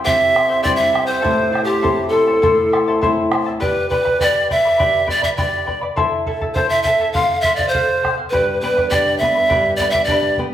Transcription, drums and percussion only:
0.07 bombo low medium
0.36 bombo rim medium
0.66 bombo low medium
0.95 bombo rim medium
1.25 bombo low medium
1.55 bombo rim soft
1.85 bombo low medium
2.43 bombo low medium
2.73 bombo rim medium
3.03 bombo low medium
3.32 bombo rim medium
3.62 bombo low medium
3.91 bombo low medium
4.07 bombo low soft
4.21 bombo low medium
4.51 bombo low medium
4.80 bombo low medium
5.08 bombo low medium
5.23 bombo low medium
5.38 bombo low medium
5.68 bombo low medium
5.97 bombo low medium
6.27 bombo low medium
6.42 bombo low medium
6.56 bombo low medium
6.85 bombo low medium
7.15 bombo low medium
7.44 bombo low medium
7.59 bombo low medium
7.75 bombo low medium
8.05 bombo rim soft
8.05 bombo low soft
8.35 bombo low medium
8.78 bombo low medium
8.92 bombo low medium
9.22 bombo low soft
9.51 bombo low medium
9.80 bombo low medium
9.94 bombo low medium
10.08 bombo low medium
10.38 bombo low soft

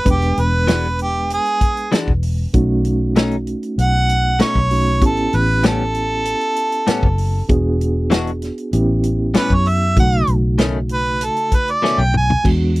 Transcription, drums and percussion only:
0.06 kick loud
0.06 closed hi-hat medium
0.22 closed hi-hat soft
0.37 closed hi-hat medium
0.68 snare loud
0.68 closed hi-hat medium
0.99 closed hi-hat medium
1.30 closed hi-hat medium
1.46 closed hi-hat soft
1.61 kick medium
1.61 closed hi-hat medium
1.77 closed hi-hat soft
1.92 snare loud
1.92 closed hi-hat medium
2.08 kick medium
2.23 open hi-hat medium
2.54 kick medium
2.54 closed hi-hat medium
2.85 closed hi-hat medium
3.16 snare loud
3.16 closed hi-hat medium
3.31 closed hi-hat soft
3.47 closed hi-hat medium
3.63 closed hi-hat soft
3.78 closed hi-hat medium
4.09 closed hi-hat medium
4.39 snare loud
4.39 closed hi-hat medium
4.55 kick medium
4.71 open hi-hat medium
5.01 kick loud
5.01 closed hi-hat medium
5.17 closed hi-hat soft
5.33 closed hi-hat medium
5.63 snare loud
5.63 closed hi-hat medium
5.95 closed hi-hat medium
6.25 closed hi-hat medium
6.41 closed hi-hat soft
6.56 closed hi-hat medium
6.72 closed hi-hat soft
6.87 snare loud
6.87 closed hi-hat medium
7.03 kick medium
7.18 open hi-hat medium
7.49 kick loud
7.49 closed hi-hat medium
7.81 closed hi-hat medium
8.11 snare loud
8.11 closed hi-hat medium
8.27 closed hi-hat soft
8.42 snare soft
8.42 closed hi-hat medium
8.58 closed hi-hat soft
8.73 closed hi-hat medium
9.03 closed hi-hat medium
9.34 snare loud
9.34 closed hi-hat medium
9.50 kick medium
9.65 open hi-hat medium
9.96 kick loud
9.96 closed hi-hat medium
10.12 closed hi-hat soft
10.27 closed hi-hat medium
10.58 snare loud
10.58 closed hi-hat medium
10.89 closed hi-hat medium
11.21 closed hi-hat medium
11.37 closed hi-hat soft
11.52 kick medium
11.52 closed hi-hat medium
11.68 closed hi-hat soft
11.84 snare medium
12.14 mid tom medium
12.30 floor tom medium
12.45 kick loud
12.45 crash loud
12.76 closed hi-hat medium

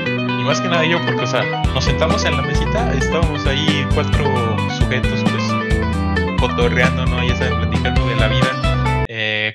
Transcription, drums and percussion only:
1.64 kick loud
1.64 closed hi-hat medium
1.87 kick medium
1.87 closed hi-hat soft
2.10 snare loud
2.10 closed hi-hat medium
2.32 closed hi-hat medium
2.55 kick medium
2.55 closed hi-hat medium
2.78 closed hi-hat medium
3.00 closed hi-hat medium
3.23 kick loud
3.23 closed hi-hat medium
3.45 kick medium
3.45 closed hi-hat medium
3.68 snare loud
3.68 closed hi-hat medium
3.91 kick medium
3.91 snare soft
3.91 closed hi-hat medium
4.12 kick loud
4.12 closed hi-hat medium
4.36 snare soft
4.36 closed hi-hat medium
4.58 closed hi-hat medium
4.81 kick loud
4.81 closed hi-hat medium
5.03 kick medium
5.03 closed hi-hat medium
5.26 snare loud
5.26 closed hi-hat medium
5.48 closed hi-hat medium
5.70 kick medium
5.70 closed hi-hat medium
5.93 closed hi-hat medium
6.16 closed hi-hat medium
6.38 kick loud
6.38 closed hi-hat medium
6.61 kick medium
6.61 closed hi-hat medium
6.84 snare loud
6.84 closed hi-hat medium
7.06 kick medium
7.06 closed hi-hat medium
7.29 kick loud
7.41 snare medium
7.63 mid tom medium
7.74 snare medium
7.85 floor tom medium
7.96 kick loud
7.96 crash loud
8.19 kick medium
8.19 closed hi-hat medium
8.42 snare loud
8.42 closed hi-hat medium
8.64 kick medium
8.64 closed hi-hat medium
8.86 closed hi-hat medium

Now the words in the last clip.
Y más que nada yo, porque, o sea, nos sentamos en la mesita, estábamos ahí cuatro sujetos, pues, cotorreando, ¿no? Ya saben, platicando de la vida. eh,